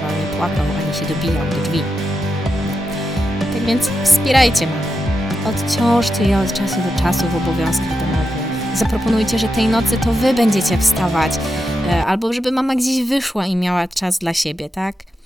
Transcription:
Already playing: picked electric bass G2, overdriven electric guitar G3 D4 G4
0.08 distorted electric guitar G2 D3 G3, overdriven electric guitar G3 B3 D4 G4, clean electric guitar D5, tambourine, crash
0.21 snare
0.32 picked electric bass G2, overdriven electric guitar B3 D4 G4, tambourine
0.45 tambourine
0.55 distorted electric guitar G2 D3 G3, picked electric bass G2, overdriven electric guitar G3 B3 D4 G4, clean electric guitar D5, kick, tambourine, crash
0.70 tambourine
0.79 overdriven electric guitar B3 D4 G4, tambourine
1.03 distorted electric guitar G2 D3 G3, overdriven electric guitar G3 B3 D4 G4, tambourine, crash
1.27 picked electric bass G2, overdriven electric guitar B3 D4 G4, clean electric guitar B4, kick, tambourine
1.40 tambourine
1.50 distorted electric guitar G2 D3 G3, snare, tambourine, crash
1.63 tambourine
1.74 picked electric bass G2, overdriven electric guitar G2, distorted electric guitar D3 G3, tambourine
1.87 tambourine
1.97 distorted electric guitar G2 D3 G3, overdriven electric guitar G3 B3 D4 G4, tambourine, crash
2.22 picked electric bass G2, overdriven electric guitar B3 D4 G4, tambourine
2.35 tambourine
2.45 distorted electric guitar G2 D3 G3, picked electric bass G2, overdriven electric guitar G3 B3 D4 G4, clean electric guitar E5, kick, tambourine, crash
2.58 tambourine
2.69 overdriven electric guitar B3 D4 G4, tambourine
2.93 distorted electric guitar G2 D3 G3, overdriven electric guitar G3 B3 D4 G4, tambourine, crash
3.16 picked electric bass G2, overdriven electric guitar B3 D4 G4, kick, tambourine
3.28 tambourine
3.40 distorted electric guitar G2 D3 G3, clean electric guitar D5, snare, tambourine, crash
3.52 tambourine
3.64 picked electric bass G2, overdriven electric guitar G2, distorted electric guitar D3 G3, tambourine
3.77 tambourine
3.87 distorted electric guitar G2 D3 G3, overdriven electric guitar G3 B3 D4 G4, clean electric guitar D5, tambourine, crash
4.11 picked electric bass G2, overdriven electric guitar B3 D4 G4, tambourine
4.24 tambourine
4.34 distorted electric guitar G2 D3 G3, picked electric bass G2, overdriven electric guitar G3 B3 D4 G4, clean electric guitar E5, kick, tambourine, crash
4.59 overdriven electric guitar B3 D4 G4, tambourine
4.82 distorted electric guitar G2 D3 G3, overdriven electric guitar G3 B3 D4 G4, tambourine, crash
4.96 tambourine
5.06 picked electric bass G2, overdriven electric guitar B3 D4 G4, kick
5.19 tambourine
5.29 distorted electric guitar G2 D3 G3, snare, tambourine, crash
5.42 tambourine
5.53 picked electric bass G2, overdriven electric guitar G2, distorted electric guitar D3 G3, tambourine
5.67 tambourine
5.75 distorted electric guitar G2 D3 G3, overdriven electric guitar G3 B3 D4 G4, clean electric guitar D5, tambourine, crash
6.01 picked electric bass G2, overdriven electric guitar B3 D4 G4, tambourine
6.14 tambourine
6.23 picked electric bass C2, distorted electric guitar C3 G3 C4, overdriven electric guitar C3 D#3 G3 C4 G4, clean electric guitar D#5, kick, tambourine, crash
6.38 tambourine
6.47 overdriven electric guitar G3 C4 G4, tambourine
6.70 distorted electric guitar C3 G3 C4, overdriven electric guitar D#3 G3 C4 G4, clean electric guitar G5, tambourine, crash
6.95 picked electric bass C2, overdriven electric guitar G3 C4 G4, kick, tambourine
7.07 tambourine
7.17 distorted electric guitar C3 G3 C4, clean electric guitar G5, snare, tambourine, crash
7.30 tambourine
7.42 picked electric bass C2, overdriven electric guitar C3, distorted electric guitar G3 C4
7.54 tambourine
7.65 distorted electric guitar C3 G3 C4, overdriven electric guitar D#3 G3 C4 G4, clean electric guitar A5, tambourine, crash
7.79 snare
7.90 picked electric bass C2, overdriven electric guitar G3 C4 G4, clean electric guitar G5, tambourine
8.03 tambourine
8.12 picked electric bass C2, distorted electric guitar C3 G3 C4, overdriven electric guitar C3 D#3 G3 C4 G4, clean electric guitar G5, kick, tambourine, crash
8.26 tambourine
8.36 overdriven electric guitar G3 C4 G4, tambourine
8.59 distorted electric guitar C3 G3 C4, overdriven electric guitar D#3 G3 C4 G4, tambourine, crash
8.84 picked electric bass C2, overdriven electric guitar G3 C4 G4, clean electric guitar A5, kick, tambourine
8.98 tambourine
9.07 distorted electric guitar C3 G3 C4, clean electric guitar G5, snare, tambourine, crash
9.21 tambourine
9.29 picked electric bass C2, overdriven electric guitar C3, distorted electric guitar G3 C4
9.45 tambourine
9.54 distorted electric guitar C3 G3 C4, overdriven electric guitar D#3 G3 C4 G4, tambourine, crash
9.68 snare
9.78 picked electric bass C2, overdriven electric guitar G3 C4 G4, tambourine
9.91 tambourine
10.01 picked electric bass D2, distorted electric guitar D3 A3 D4, overdriven electric guitar D3 A3 C4 F#4, clean electric guitar G5, kick, tambourine, crash
10.15 tambourine
10.25 overdriven electric guitar A3 C4 F#4, tambourine
10.48 distorted electric guitar D3 A3 D4, overdriven electric guitar D3 A3 C4 F#4, tambourine, crash
10.72 picked electric bass D2, overdriven electric guitar A3 C4 F#4, kick, tambourine
10.84 tambourine
10.96 distorted electric guitar D3 A3 D4, clean electric guitar E5, snare, tambourine, crash
11.08 tambourine
11.20 picked electric bass D2, overdriven electric guitar D3, distorted electric guitar A3 D4, tambourine
11.33 tambourine
11.43 overdriven electric guitar D3 A3 C4 F#4, distorted electric guitar D3 A3 D4, clean electric guitar D5, tambourine, crash
11.57 snare
11.67 picked electric bass D2, overdriven electric guitar A3 C4 F#4, tambourine
11.80 tambourine
11.90 picked electric bass D2, distorted electric guitar D3 A3 D4, overdriven electric guitar D3 A3 C4 F#4, clean electric guitar G5, kick, tambourine, crash

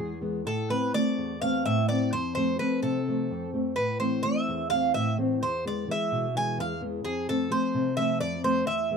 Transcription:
Already playing: nylon-string guitar E2 E3 G#3 B3, bouzouki G#4
0.21 nylon-string guitar E3 G#3 B3
0.45 nylon-string guitar A2, bouzouki A4
0.69 nylon-string guitar A3 B3 C4, bouzouki B4
0.94 nylon-string guitar A3 B3 C4, bouzouki D5
1.18 nylon-string guitar E2
1.41 nylon-string guitar A3 B3 C4, bouzouki F5
1.66 nylon-string guitar A2, bouzouki E5
1.89 nylon-string guitar A3 B3 C4, bouzouki D5
2.13 nylon-string guitar F2, bouzouki C5
2.35 nylon-string guitar F3 A3 C4, bouzouki C5
2.59 nylon-string guitar F3 A3 C4, bouzouki B4
2.83 nylon-string guitar C3, bouzouki A4
3.08 nylon-string guitar F3 A3 C4
3.31 nylon-string guitar F2
3.53 nylon-string guitar F3 A3 C4
3.76 nylon-string guitar A2, bouzouki B4
4.00 nylon-string guitar E3 A3 C4, bouzouki C5
4.23 nylon-string guitar E3 A3 C4, bouzouki E5
4.48 nylon-string guitar E2
4.70 nylon-string guitar E3 A3 C4, bouzouki F5
4.94 nylon-string guitar A2, bouzouki E5
5.18 nylon-string guitar E3 A3 C4
5.42 nylon-string guitar E2, bouzouki C5
5.65 nylon-string guitar E3 G#3 B3, bouzouki D5
5.88 nylon-string guitar E3 G#3 B3, bouzouki E5
6.12 nylon-string guitar B2
6.35 nylon-string guitar E3 G#3 B3, bouzouki G#5
6.58 nylon-string guitar E2, bouzouki F5
6.81 nylon-string guitar E3 G#3 B3
7.04 nylon-string guitar F2, bouzouki G#4
7.28 nylon-string guitar F3 A3 C4, bouzouki A4
7.50 nylon-string guitar F3 A3 C4, bouzouki C5
7.74 nylon-string guitar C3
7.97 nylon-string guitar F3 A3 C4, bouzouki E5
8.21 nylon-string guitar F2, bouzouki D5
8.44 nylon-string guitar F3 A3 C4, bouzouki C5
8.67 nylon-string guitar E2, bouzouki E5
8.91 nylon-string guitar E3 G#3 B3

